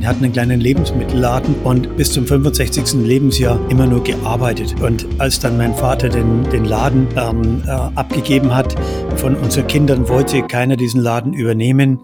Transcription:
0.11 upright bass G#2, vibraphone B3, snare, hi-hat pedal, ride
0.32 snare
0.44 upright bass D#1, vibraphone C#4, ride
0.75 upright bass F#1, upright piano F#3 A#3 D#4 G#4, vibraphone D#4, kick, ride
1.08 upright piano F#3 A#3 D#4 G#4, kick, ride
1.44 upright bass G#1, vibraphone F4, snare, hi-hat pedal, ride
1.76 ride
1.98 kick
2.10 upright bass C2, vibraphone F#4, ride
2.31 kick
2.44 kick, ride
2.65 snare, ride
2.77 upright bass A#1, vibraphone G#4, snare, hi-hat pedal, ride
2.99 snare
3.10 upright bass F1, ride
3.31 kick, ride
3.41 upright bass G1, upright piano F3 G#3 B3, vibraphone F#4, kick, ride
3.45 upright piano G4, vibraphone G4
3.76 upright piano F3 G#3 B3 G4, kick, ride
3.97 ride
4.10 upright bass G#1, vibraphone F4, snare, hi-hat pedal, ride
4.43 ride
4.65 kick
4.76 upright bass G1, kick, ride
5.11 kick, ride
5.33 snare
5.43 upright bass B1, upright piano F4 D5, snare, hi-hat pedal, ride
5.65 upright piano G#4 F5, snare
5.77 upright bass B1, upright piano F4 D5, ride
5.98 upright piano D4 B4
6.10 upright bass C2, upright piano D#3 A#3 C4 G4, kick, ride
6.43 upright piano D3 A#3 C4 G4, kick, ride
6.49 upright piano D#3
6.65 ride
6.77 upright bass A#1, snare, hi-hat pedal, ride
7.10 ride
7.31 kick
7.43 upright bass D#2, ride
7.64 kick
7.78 kick, ride
7.97 muted upright bass stroke, ride
8.10 upright bass C2, upright piano D#4 C5, snare, hi-hat pedal, ride
8.32 upright piano F4 D5, snare
8.43 upright bass F1, upright piano G4 D#5, ride
8.64 upright piano D#4 C5, kick, ride
8.76 upright bass G1, upright piano F3 A#3 C#4 G4, kick, ride
9.09 upright piano F3 A#3 C#4 D#4, kick, ride
9.43 upright bass F1, upright piano G4 D#5, snare, hi-hat pedal, ride
9.65 upright piano F4 C#5
9.76 ride
9.98 upright piano C#4 A#4, kick
10.10 upright piano E3 A#3 C4 F#4

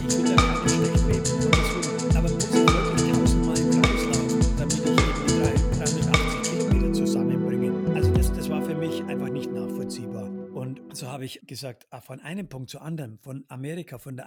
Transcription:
Already playing: ambient pad E3 A3 B3 A4 B4, tine electric piano B3 E4 A4
0.09 muted conga, shaker
0.24 tine electric piano B3 E4 A4, shaker
0.37 kick, cross-stick, shaker
0.55 shaker
0.65 tine electric piano B3 E4 A4, muted conga, high conga, shaker
0.82 muted conga, shaker
0.95 kick, shaker
1.11 high conga, low conga, shaker
1.24 high conga, shaker
1.39 high conga, shaker
1.53 kick, cross-stick, shaker
1.70 shaker
1.83 shaker
1.99 shaker
2.10 kick, shaker
2.27 high conga, shaker
2.40 muted conga, shaker
2.54 tine electric piano B3 E4 A4, shaker
2.68 kick, cross-stick, shaker
2.85 shaker
2.95 tine electric piano B3 E4 A4, high conga, shaker
3.14 muted conga, shaker
3.25 kick, high conga, shaker
3.43 shaker
3.56 high conga, shaker
3.72 shaker
3.83 kick, cross-stick, shaker
4.01 shaker
4.13 high conga, shaker
4.29 shaker
4.41 kick, shaker
4.57 high conga, shaker
4.70 muted conga, shaker
4.85 tine electric piano B3 E4 A4, shaker
4.98 kick, cross-stick, shaker
5.15 shaker
5.27 tine electric piano B3 E4 A4, muted conga, high conga, shaker
5.44 muted conga, low conga, shaker
5.56 kick, shaker
5.72 high conga, low conga, shaker
5.85 high conga, shaker
6.01 high conga, shaker
6.14 kick, cross-stick, shaker
6.31 shaker
6.44 shaker
6.60 shaker
6.68 tine electric piano G3 E4, ambient pad G3 B3 E4 F#4 B4, kick
6.74 tine electric piano F#4
7.87 mid tom
8.03 floor tom
8.16 kick

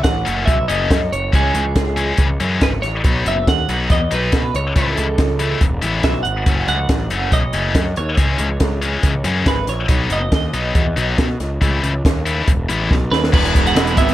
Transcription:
0.04 picked electric bass A1, clean electric guitar F#5, kick, snare, closed hi-hat
0.25 picked electric bass F#1, distorted electric guitar C#3 F#3 A3 C#4, closed hi-hat
0.46 picked electric bass B1, clean electric guitar E5, kick, closed hi-hat
0.68 picked electric bass F#1, distorted electric guitar C#3 F#3 A3 C#4, clean electric guitar D#5, closed hi-hat
0.90 picked electric bass F#2, kick, snare, closed hi-hat
1.12 picked electric bass F#1, clean electric guitar C#5, closed hi-hat
1.33 picked electric bass C#2, distorted electric guitar C#3 E3 G#3 C#4, clean electric guitar G#4, kick, closed hi-hat
1.54 picked electric bass C#2, closed hi-hat
1.76 picked electric bass C#2, kick, snare, closed hi-hat
1.97 distorted electric guitar C#3 E3 G#3 C#4, closed hi-hat
2.17 picked electric bass C#2, kick, closed hi-hat
2.40 picked electric bass F#2, distorted electric guitar C#3 E3 G#3 C#4, closed hi-hat
2.61 picked electric bass G#1, clean electric guitar B4, kick, snare, closed hi-hat
2.82 picked electric bass A1, clean electric guitar C#5, snare, closed hi-hat
3.04 picked electric bass B1, distorted electric guitar B2 F#3 B3 D#4, kick, closed hi-hat
3.25 picked electric bass F#1, clean electric guitar E5, closed hi-hat
3.47 picked electric bass D#2, clean electric guitar F#5, kick, snare, closed hi-hat
3.68 picked electric bass B1, distorted electric guitar B2 F#3 B3 D#4, closed hi-hat
3.90 picked electric bass E2, clean electric guitar D#5, kick, closed hi-hat
4.11 picked electric bass B1, distorted electric guitar B2 F#3 B3 D#4, clean electric guitar B4, closed hi-hat
4.32 picked electric bass B2, kick, snare, closed hi-hat
4.54 picked electric bass C#2, clean electric guitar C#5, closed hi-hat
4.76 picked electric bass C#2, distorted electric guitar C#3 E3 A3 E4, clean electric guitar A4, kick, closed hi-hat
4.97 picked electric bass C#2, closed hi-hat
5.18 picked electric bass C#2, kick, snare, closed hi-hat
5.39 distorted electric guitar C#3 E3 A3 E4, closed hi-hat
5.61 picked electric bass E1, kick, closed hi-hat
5.82 picked electric bass A1, distorted electric guitar E3 G#3 B3 E4, closed hi-hat
6.03 picked electric bass B1, clean electric guitar E5, kick, snare, closed hi-hat
6.23 picked electric bass G#1, clean electric guitar F#5, closed hi-hat
6.46 picked electric bass F#1, distorted electric guitar C#3 F#3 A3 C#4, kick, closed hi-hat
6.68 picked electric bass C#2, clean electric guitar F#5, closed hi-hat
6.89 picked electric bass A1, kick, snare, closed hi-hat
7.10 picked electric bass F#1, distorted electric guitar C#3 F#3 A3 C#4, closed hi-hat
7.32 picked electric bass B1, clean electric guitar D#5, kick, closed hi-hat
7.53 picked electric bass F#1, distorted electric guitar C#3 F#3 A3 C#4, closed hi-hat
7.75 picked electric bass F#2, kick, snare, closed hi-hat
7.96 picked electric bass D#2, clean electric guitar C#5, closed hi-hat
8.17 picked electric bass C#2, distorted electric guitar C#3 E3 G#3 C#4, kick, closed hi-hat
8.38 picked electric bass C#2, closed hi-hat
8.60 picked electric bass C#2, kick, snare, closed hi-hat
8.82 distorted electric guitar C#3 E3 G#3 C#4, closed hi-hat
9.03 picked electric bass C#2, kick, closed hi-hat
9.24 picked electric bass F#2, distorted electric guitar C#3 E3 G#3 C#4, closed hi-hat
9.46 picked electric bass G#1, clean electric guitar B4, kick, snare, closed hi-hat
9.67 picked electric bass A#1, clean electric guitar C#5, snare, closed hi-hat
9.89 picked electric bass B1, distorted electric guitar B2 F#3 B3 D#4, kick, closed hi-hat
10.10 picked electric bass F#1, clean electric guitar D#5, closed hi-hat
10.32 picked electric bass D#2, clean electric guitar D#5, kick, snare, closed hi-hat
10.53 picked electric bass B1, distorted electric guitar B2 F#3 B3 D#4, closed hi-hat
10.75 picked electric bass E2, kick, closed hi-hat
10.97 picked electric bass B1, distorted electric guitar B2 F#3 B3 D#4, closed hi-hat
11.18 picked electric bass B2, kick, snare, closed hi-hat
11.40 picked electric bass C#2, snare, closed hi-hat
11.61 picked electric bass C#2, distorted electric guitar C#3 E3 A3 E4, kick, closed hi-hat
11.83 picked electric bass C#2, closed hi-hat
12.05 picked electric bass D#2, kick, snare, closed hi-hat
12.26 distorted electric guitar C#3 E3 A3 E4, closed hi-hat
12.48 picked electric bass E1, kick, closed hi-hat
12.69 picked electric bass A1, distorted electric guitar E3 G#3 B3 E4, closed hi-hat
12.91 picked electric bass B1, kick, snare
13.11 picked electric bass D#2, clean electric guitar B4, snare
13.24 snare
13.33 picked electric bass E1, distorted electric guitar E2 B2 E3 G#3 B3 E4, clean electric guitar B4, kick, crash
13.45 closed hi-hat
13.55 kick, closed hi-hat
13.66 clean electric guitar F#5, closed hi-hat
13.75 picked electric bass E1, distorted electric guitar E2 B2 E3 G#3 B3 E4, snare, closed hi-hat
13.87 closed hi-hat
13.97 picked electric bass G#1, distorted electric guitar E2 B2 E3 G#3 B3 E4, clean electric guitar E5, kick, closed hi-hat
14.09 closed hi-hat

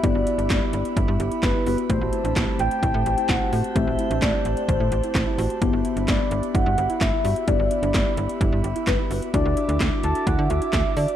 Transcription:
Already playing: glass harmonica G4 E5 B5
0.03 fm bass G1, synth keys B3 E4 G4, soft synth lead D5, kick, closed hi-hat
0.15 fm bass G1, synth arpeggio sound F#4
0.27 synth arpeggio sound E4, closed hi-hat
0.38 fm bass G1, synth arpeggio sound D4, closed hi-hat
0.50 fm bass G1, synth arpeggio sound E4, kick, snare, clap, closed hi-hat
0.62 synth arpeggio sound E4
0.73 fm bass G1, closed hi-hat
0.85 closed hi-hat
0.97 fm bass G1, synth arpeggio sound E4, kick, closed hi-hat
1.08 fm bass G2
1.20 fm bass G1, synth arpeggio sound G4, closed hi-hat
1.31 synth arpeggio sound E4, closed hi-hat
1.43 fm bass G1, soft synth lead B4, kick, snare, clap, closed hi-hat
1.55 synth arpeggio sound E4
1.66 fm bass G1, synth keys B3 E4 G4, synth arpeggio sound F#4, soft synth lead B4, open hi-hat
1.78 closed hi-hat
1.90 fm bass A1, synth keys A3 C4 G4, soft synth lead C5, glass harmonica C5 A5, kick, closed hi-hat
2.01 fm bass A1, synth arpeggio sound F#4
2.13 synth arpeggio sound E4, closed hi-hat
2.24 fm bass A1, synth arpeggio sound D4, closed hi-hat
2.36 fm bass A1, synth arpeggio sound E4, kick, snare, clap, closed hi-hat
2.48 synth arpeggio sound E4
2.59 fm bass A1, soft synth lead G5, closed hi-hat
2.71 closed hi-hat
2.83 fm bass A1, synth arpeggio sound E4, kick, closed hi-hat
2.94 fm bass A2
3.06 fm bass A1, synth arpeggio sound G4, closed hi-hat
3.18 synth arpeggio sound E4, closed hi-hat
3.29 fm bass A1, soft synth lead F#5, kick, snare, clap, closed hi-hat
3.41 synth arpeggio sound E4
3.53 fm bass A2, synth arpeggio sound F#4, open hi-hat
3.64 closed hi-hat
3.76 fm bass A1, synth keys A3 C4 G4, soft synth lead E5, kick, closed hi-hat
3.87 fm bass A1, synth arpeggio sound F#4
3.99 synth arpeggio sound E4, closed hi-hat
4.11 fm bass A1, synth arpeggio sound D4, closed hi-hat
4.22 fm bass A1, synth arpeggio sound E4, soft synth lead D5, kick, snare, clap, closed hi-hat
4.34 synth arpeggio sound E4
4.45 fm bass A1, closed hi-hat
4.57 closed hi-hat
4.69 fm bass A1, synth arpeggio sound E4, soft synth lead C5, kick, closed hi-hat
4.80 fm bass A2
4.92 fm bass A1, synth arpeggio sound G4, closed hi-hat
5.03 synth arpeggio sound E4, closed hi-hat
5.15 fm bass A1, kick, snare, clap, closed hi-hat
5.27 synth arpeggio sound E4
5.38 fm bass A1, synth arpeggio sound F#4, open hi-hat
5.50 closed hi-hat
5.61 fm bass G1, synth keys B3 E4 G4, glass harmonica E5 B5, kick, closed hi-hat
5.73 fm bass G1, synth arpeggio sound F#4
5.85 synth arpeggio sound E4, closed hi-hat
5.96 fm bass G1, synth arpeggio sound D4, closed hi-hat
6.08 fm bass G1, synth arpeggio sound E4, soft synth lead D5, kick, snare, clap, closed hi-hat
6.20 synth arpeggio sound E4
6.31 fm bass G1, closed hi-hat
6.43 closed hi-hat
6.55 fm bass G1, synth arpeggio sound E4, soft synth lead F#5, kick, closed hi-hat
6.66 fm bass G2
6.78 fm bass G1, synth arpeggio sound G4, closed hi-hat
6.90 synth arpeggio sound E4, closed hi-hat
7.01 fm bass G1, soft synth lead E5, kick, snare, clap, closed hi-hat
7.13 synth arpeggio sound E4
7.24 fm bass G2, synth arpeggio sound F#4, open hi-hat
7.36 closed hi-hat
7.48 fm bass G1, synth keys B3 E4 G4, soft synth lead D5, kick, closed hi-hat
7.59 fm bass G1, synth arpeggio sound F#4
7.71 synth arpeggio sound E4, closed hi-hat
7.83 fm bass G1, synth arpeggio sound D4, closed hi-hat
7.94 fm bass G1, synth arpeggio sound E4, kick, snare, clap, closed hi-hat
8.06 synth arpeggio sound E4
8.17 fm bass G1, closed hi-hat
8.29 closed hi-hat
8.41 fm bass G1, synth arpeggio sound E4, kick, closed hi-hat
8.52 fm bass G2
8.64 fm bass G1, synth arpeggio sound G4, closed hi-hat
8.76 synth arpeggio sound E4, closed hi-hat
8.87 fm bass G1, soft synth lead B4, kick, snare, clap, closed hi-hat
8.99 synth arpeggio sound E4
9.10 fm bass G1, synth arpeggio sound F#4, soft synth lead B4, open hi-hat
9.22 closed hi-hat
9.34 fm bass D2, synth keys D4 E4 F#4, glass harmonica F#4 D6, soft synth lead D5, kick, closed hi-hat
9.45 fm bass D2, synth arpeggio sound F#4
9.57 synth arpeggio sound E4, closed hi-hat
9.69 fm bass D2, synth arpeggio sound D4, closed hi-hat
9.80 fm bass D2, synth arpeggio sound E4, kick, snare, clap, closed hi-hat
9.92 synth arpeggio sound E4
10.03 fm bass D2, soft synth lead A5, closed hi-hat
10.15 closed hi-hat
10.27 fm bass D2, synth arpeggio sound E4, soft synth lead F#5, kick, closed hi-hat
10.39 fm bass D3
10.50 fm bass D2, synth arpeggio sound F#4, soft synth lead E5, closed hi-hat
10.62 synth arpeggio sound E4, closed hi-hat
10.73 fm bass D2, kick, snare, clap, closed hi-hat
10.85 synth arpeggio sound E4
10.97 fm bass D3, synth arpeggio sound F#4, soft synth lead D5, open hi-hat
11.08 closed hi-hat

